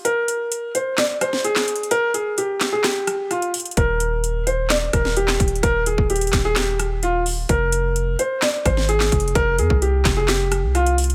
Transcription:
0.05 0.71 A#4 loud
0.05 closed hi-hat medium
0.28 closed hi-hat medium
0.52 closed hi-hat medium
0.75 0.94 C5 medium
0.75 closed hi-hat medium
0.98 1.17 D5 medium
0.98 snare loud
0.98 clap medium
0.98 closed hi-hat medium
1.21 1.40 C5 medium
1.21 cross-stick loud
1.21 closed hi-hat medium
1.33 snare medium
1.44 1.88 G#4 loud
1.44 closed hi-hat medium
1.56 snare medium
1.56 clap medium
1.68 closed hi-hat medium
1.76 closed hi-hat medium
1.83 closed hi-hat soft
1.91 2.10 A#4 loud
1.91 closed hi-hat medium
2.14 2.33 G#4 medium
2.14 closed hi-hat medium
2.38 2.71 G4 medium
2.38 closed hi-hat medium
2.60 snare medium
2.60 clap medium
2.60 closed hi-hat medium
2.72 2.82 G#4 medium
2.84 3.28 G4 medium
2.84 snare loud
2.84 clap medium
2.84 closed hi-hat medium
3.07 cross-stick loud
3.07 closed hi-hat medium
3.31 3.50 F4 medium
3.31 cross-stick medium
3.31 closed hi-hat medium
3.42 closed hi-hat medium
3.54 closed hi-hat medium
3.54 open hi-hat medium
3.60 closed hi-hat medium
3.65 closed hi-hat medium
3.71 closed hi-hat soft
3.77 4.89 D#1 loud
3.77 4.43 A#4 medium
3.77 kick loud
3.77 closed hi-hat medium
4.00 closed hi-hat medium
4.24 closed hi-hat medium
4.47 4.66 C5 medium
4.47 closed hi-hat medium
4.70 4.89 D5 medium
4.70 snare loud
4.70 clap medium
4.70 closed hi-hat medium
4.93 5.38 D#1 loud
4.93 5.12 A#4 medium
4.93 kick loud
4.93 cross-stick loud
4.93 closed hi-hat medium
5.05 snare medium
5.17 5.60 G4 medium
5.17 closed hi-hat medium
5.28 snare medium
5.28 clap medium
5.40 5.62 D#1 loud
5.40 kick loud
5.40 closed hi-hat medium
5.48 closed hi-hat medium
5.56 closed hi-hat soft
5.63 5.97 D#1 loud
5.63 5.82 A#4 loud
5.63 kick loud
5.63 closed hi-hat medium
5.86 6.06 G#4 medium
5.86 closed hi-hat medium
5.98 6.32 D#1 loud
5.98 kick medium
6.10 6.43 G4 medium
6.10 closed hi-hat medium
6.16 closed hi-hat medium
6.21 closed hi-hat medium
6.27 closed hi-hat medium
6.32 7.45 D#1 loud
6.32 kick medium
6.32 snare medium
6.32 clap medium
6.32 closed hi-hat medium
6.45 6.54 G#4 medium
6.56 7.00 G4 medium
6.56 snare loud
6.56 clap medium
6.56 closed hi-hat medium
6.79 cross-stick loud
6.79 closed hi-hat medium
7.03 7.22 F4 medium
7.03 closed hi-hat medium
7.26 open hi-hat medium
7.49 8.16 F1 loud
7.49 8.15 A#4 medium
7.49 kick loud
7.49 closed hi-hat medium
7.72 closed hi-hat medium
7.96 closed hi-hat medium
8.19 8.38 C5 medium
8.19 closed hi-hat medium
8.42 8.61 D5 medium
8.42 snare loud
8.42 clap medium
8.42 closed hi-hat medium
8.66 9.10 G#1 loud
8.66 8.85 C5 medium
8.66 kick loud
8.66 cross-stick loud
8.66 closed hi-hat medium
8.77 snare medium
8.89 9.32 G#4 medium
8.89 closed hi-hat medium
9.00 snare loud
9.00 clap medium
9.12 9.34 F1 loud
9.12 kick loud
9.12 closed hi-hat medium
9.20 closed hi-hat medium
9.28 closed hi-hat soft
9.35 9.60 F1 loud
9.35 9.54 A#4 loud
9.35 kick loud
9.35 closed hi-hat medium
9.59 9.70 F2 loud
9.59 9.78 G#4 medium
9.59 closed hi-hat medium
9.70 10.04 C2 loud
9.70 kick medium
9.82 10.15 G4 medium
9.82 closed hi-hat medium
10.05 10.65 F1 loud
10.05 kick medium
10.05 snare medium
10.05 clap medium
10.05 closed hi-hat medium
10.17 10.26 G#4 medium
10.28 10.72 G4 medium
10.28 snare loud
10.28 clap medium
10.28 closed hi-hat medium
10.52 cross-stick loud
10.52 closed hi-hat medium
10.63 11.15 C2 loud
10.75 10.94 F4 medium
10.75 cross-stick medium
10.75 closed hi-hat medium
10.86 closed hi-hat medium
10.98 closed hi-hat medium
10.98 open hi-hat medium
11.04 closed hi-hat medium
11.10 closed hi-hat medium

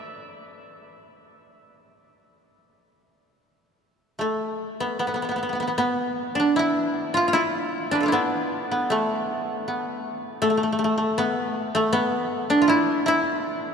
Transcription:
0.00 0.27 D5 medium
0.00 0.82 D5 medium
0.00 3.33 E5 medium
0.00 3.34 E5 medium
4.19 7.07 A3 medium
4.19 7.09 A3 medium
4.80 4.99 B3 medium
4.99 5.07 B3 medium
4.99 5.08 B3 medium
5.07 5.14 B3 soft
5.07 5.15 B3 soft
5.14 5.22 B3 soft
5.14 5.24 B3 soft
5.22 5.28 B3 soft
5.22 5.31 B3 soft
5.29 5.36 B3 soft
5.29 5.38 B3 soft
5.36 5.42 B3 soft
5.36 5.49 B3 soft
5.43 5.52 B3 soft
5.49 5.55 B3 soft
5.49 5.60 B3 soft
5.55 5.62 B3 soft
5.60 5.67 B3 medium
5.60 5.68 B3 soft
5.67 5.77 B3 medium
5.67 5.78 B3 soft
5.78 8.12 B3 medium
5.78 8.13 B3 medium
6.35 7.91 D4 medium
6.40 7.92 D4 medium
6.56 7.20 E4 medium
6.56 7.23 E4 medium
7.14 7.27 F4 medium
7.14 7.41 F4 medium
7.28 7.39 F4 medium
7.33 8.08 E4 medium
7.33 9.61 E4 medium
7.91 8.13 D4 medium
7.91 8.05 D4 medium
7.91 9.73 B4 soft
8.00 10.22 F4 soft
8.00 9.91 A4 soft
8.06 10.48 D4 soft
8.06 10.34 E4 medium
8.12 10.81 B3 medium
8.12 8.71 B3 medium
8.12 10.56 D4 medium
8.71 9.67 B3 medium
8.90 10.41 A3 medium
8.90 10.42 A3 medium
9.68 11.18 B3 medium
10.42 11.74 A3 medium
10.42 10.50 A3 medium
10.50 10.57 A3 medium
10.57 10.63 A3 medium
10.63 10.72 A3 medium
10.72 10.78 A3 medium
10.79 10.84 A3 medium
10.84 10.97 A3 medium
10.98 11.75 A3 medium
11.18 11.92 B3 medium
11.75 13.74 A3 medium
11.93 13.74 B3 medium
12.50 13.74 D4 medium
12.62 12.75 F4 medium
12.68 13.05 E4 medium
12.68 13.08 E4 medium
13.06 13.74 E4 medium

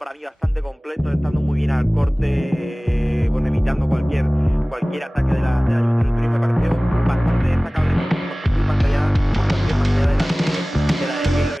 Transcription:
0.43 kick medium
0.43 ride medium
0.78 ride medium
0.98 1.28 D2 medium
0.98 snare soft
1.13 snare medium
1.13 ride medium
1.33 1.81 D2 medium
1.33 snare soft
1.48 ride medium
1.83 2.01 A1 medium
1.83 ride medium
2.02 kick medium
2.17 2.35 C2 medium
2.17 ride medium
2.37 snare soft
2.52 snare loud
2.52 ride medium
2.87 3.73 D2 medium
2.87 kick medium
2.87 ride medium
3.22 kick medium
3.22 open hi-hat medium
3.57 kick medium
3.57 ride medium
3.76 4.07 D2 medium
3.76 ride soft
3.91 snare medium
3.91 ride medium
4.11 4.59 D2 medium
4.11 ride soft
4.26 ride medium
4.46 kick medium
4.62 ride medium
4.82 snare soft
4.97 ride medium
5.17 5.64 C2 medium
5.31 snare loud
5.31 ride medium
5.66 6.53 A#2 loud
5.66 ride medium
6.01 kick loud
6.01 ride medium
6.36 ride medium
6.56 6.87 A#1 medium
6.56 snare soft
6.71 snare loud
6.71 ride medium
6.91 7.39 A#1 medium
6.91 snare soft
7.06 snare loud
7.06 ride medium
7.26 snare soft
7.40 7.59 F1 medium
7.40 ride medium
7.76 7.93 F1 medium
7.76 ride medium
7.96 snare soft
8.11 snare loud
8.11 ride medium
8.46 9.31 G1 medium
8.46 kick medium
8.46 ride medium
8.80 kick loud
8.80 open hi-hat medium
9.15 kick medium
9.15 ride medium
9.34 9.65 G1 medium
9.34 ride soft
9.50 snare loud
9.50 ride medium
9.69 10.17 G1 medium
9.69 ride soft
9.85 ride medium
10.04 kick medium
10.20 snare medium
10.20 ride medium
10.20 swell medium
10.29 snare medium
10.29 ride medium
10.39 snare medium
10.39 ride medium
10.47 snare medium
10.47 ride medium
10.54 ride medium
10.75 10.88 D2 medium
10.89 snare loud
10.89 ride medium
11.24 11.42 F1 medium
11.24 ride medium

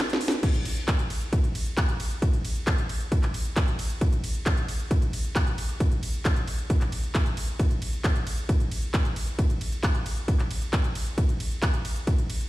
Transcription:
0.10 snare loud
0.10 closed hi-hat soft
0.21 open hi-hat loud
0.28 snare loud
0.28 closed hi-hat soft
0.43 kick loud
0.43 closed hi-hat medium
0.43 crash loud
0.43 ride medium
0.54 closed hi-hat soft
0.65 open hi-hat loud
0.65 ride medium
0.77 closed hi-hat soft
0.88 kick loud
0.88 clap loud
0.88 closed hi-hat medium
0.88 ride medium
0.99 closed hi-hat soft
1.10 open hi-hat loud
1.10 ride medium
1.21 closed hi-hat soft
1.33 kick loud
1.33 closed hi-hat medium
1.33 ride medium
1.44 closed hi-hat soft
1.55 open hi-hat loud
1.55 ride medium
1.66 closed hi-hat soft
1.77 kick loud
1.77 clap loud
1.77 closed hi-hat medium
1.77 ride medium
1.89 closed hi-hat soft
2.00 open hi-hat loud
2.00 ride medium
2.11 closed hi-hat soft
2.22 kick loud
2.22 closed hi-hat medium
2.22 ride medium
2.33 closed hi-hat soft
2.45 open hi-hat loud
2.45 ride medium
2.56 closed hi-hat soft
2.67 kick loud
2.67 clap loud
2.67 closed hi-hat medium
2.67 ride medium
2.78 closed hi-hat soft
2.89 open hi-hat loud
2.89 ride medium
3.01 closed hi-hat soft
3.12 kick loud
3.12 closed hi-hat medium
3.12 ride medium
3.23 clap soft
3.23 closed hi-hat soft
3.34 open hi-hat loud
3.34 ride medium
3.45 closed hi-hat soft
3.57 kick loud
3.57 clap loud
3.57 closed hi-hat medium
3.57 ride medium
3.68 closed hi-hat soft
3.79 open hi-hat loud
3.79 ride medium
3.90 closed hi-hat soft
4.01 kick loud
4.01 closed hi-hat medium
4.01 ride medium
4.13 closed hi-hat soft
4.24 open hi-hat loud
4.24 ride medium
4.35 closed hi-hat soft
4.46 kick loud
4.46 clap loud
4.46 closed hi-hat medium
4.46 ride medium
4.57 closed hi-hat soft
4.68 open hi-hat loud
4.68 ride medium
4.80 closed hi-hat soft
4.91 kick loud
4.91 closed hi-hat medium
4.91 ride medium
5.02 closed hi-hat soft
5.13 open hi-hat loud
5.13 ride medium
5.24 closed hi-hat soft
5.36 kick loud
5.36 clap loud
5.36 closed hi-hat medium
5.36 ride medium
5.47 closed hi-hat soft
5.58 open hi-hat loud
5.58 ride medium
5.69 closed hi-hat soft
5.80 kick loud
5.80 closed hi-hat medium
5.80 ride medium
5.92 closed hi-hat soft
6.03 open hi-hat loud
6.03 ride medium
6.14 closed hi-hat soft
6.25 kick loud
6.25 clap loud
6.25 closed hi-hat medium
6.25 ride medium
6.36 closed hi-hat soft
6.48 open hi-hat loud
6.48 ride medium
6.59 closed hi-hat soft
6.70 kick loud
6.70 closed hi-hat medium
6.70 ride medium
6.81 clap soft
6.81 closed hi-hat soft
6.92 open hi-hat loud
6.92 ride medium
7.03 closed hi-hat soft
7.15 kick loud
7.15 clap loud
7.15 closed hi-hat medium
7.15 ride medium
7.26 closed hi-hat soft
7.37 open hi-hat loud
7.37 ride medium
7.48 closed hi-hat soft
7.59 kick loud
7.59 closed hi-hat medium
7.59 ride medium
7.71 closed hi-hat soft
7.82 open hi-hat loud
7.82 ride medium
7.93 closed hi-hat soft
8.04 kick loud
8.04 clap loud
8.04 closed hi-hat medium
8.04 ride medium
8.16 closed hi-hat soft
8.27 open hi-hat loud
8.27 ride medium
8.38 closed hi-hat soft
8.49 kick loud
8.49 closed hi-hat medium
8.49 ride medium
8.60 closed hi-hat soft
8.71 open hi-hat loud
8.71 ride medium
8.83 closed hi-hat soft
8.94 kick loud
8.94 clap loud
8.94 closed hi-hat medium
8.94 ride medium
9.05 closed hi-hat soft
9.16 open hi-hat loud
9.16 ride medium
9.27 closed hi-hat soft
9.39 kick loud
9.39 closed hi-hat medium
9.39 ride medium
9.50 closed hi-hat soft
9.61 open hi-hat loud
9.61 ride medium
9.72 closed hi-hat soft
9.83 kick loud
9.83 clap loud
9.83 closed hi-hat medium
9.83 ride medium
9.95 closed hi-hat soft
10.06 open hi-hat loud
10.06 ride medium
10.17 closed hi-hat soft
10.28 kick loud
10.28 closed hi-hat medium
10.28 ride medium
10.39 clap soft
10.39 closed hi-hat soft
10.51 open hi-hat loud
10.51 ride medium
10.62 closed hi-hat soft
10.73 kick loud
10.73 clap loud
10.73 closed hi-hat medium
10.73 ride medium
10.84 closed hi-hat soft
10.95 open hi-hat loud
10.95 ride medium
11.07 closed hi-hat soft
11.18 kick loud
11.18 closed hi-hat medium
11.18 ride medium
11.29 closed hi-hat soft
11.40 open hi-hat loud
11.40 ride medium
11.51 closed hi-hat soft
11.62 kick loud
11.62 clap loud
11.62 closed hi-hat medium
11.62 ride medium
11.74 closed hi-hat soft
11.85 open hi-hat loud
11.85 ride medium
11.96 closed hi-hat soft
12.07 kick loud
12.07 closed hi-hat medium
12.07 ride medium
12.18 closed hi-hat soft
12.30 open hi-hat loud
12.30 ride medium
12.41 closed hi-hat soft

